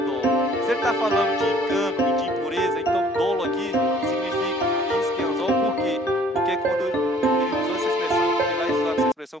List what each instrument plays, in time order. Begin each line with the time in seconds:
Already playing: grand piano D4, string section D4 A4, marimba G4
0.23 grand piano C4, marimba F5
0.53 grand piano F4, marimba A#4
0.82 marimba G4, grand piano A4
1.11 grand piano G4, marimba F5
1.41 marimba A4, grand piano A#4
1.70 grand piano D4, marimba G4
1.99 grand piano C4, marimba F5
2.28 grand piano F4, marimba A#4
2.57 marimba G4, grand piano A4
2.86 string section D#4 G4, grand piano F4, marimba F5
3.15 marimba A#4, grand piano A#4
3.44 grand piano D4, marimba G4
3.73 grand piano C4, marimba F5
4.03 grand piano D#4, marimba C5
4.32 marimba G4, grand piano G4
4.60 grand piano F4, marimba F5
4.90 marimba A#4, grand piano A#4
5.19 grand piano D4, marimba G4
5.48 grand piano C4, marimba F5
5.78 grand piano D#4, marimba C5
6.07 grand piano G4, marimba G4
6.36 grand piano F4, string section F4 A4, marimba A5
6.65 grand piano C5, marimba C5
6.94 grand piano D4, marimba A4
7.23 grand piano C4, marimba A5
7.52 grand piano D#4, marimba D5
7.82 marimba A4
8.10 grand piano F4, marimba A5
8.40 grand piano C5, marimba C5
8.69 grand piano D4, marimba A4
8.98 grand piano C4, marimba A5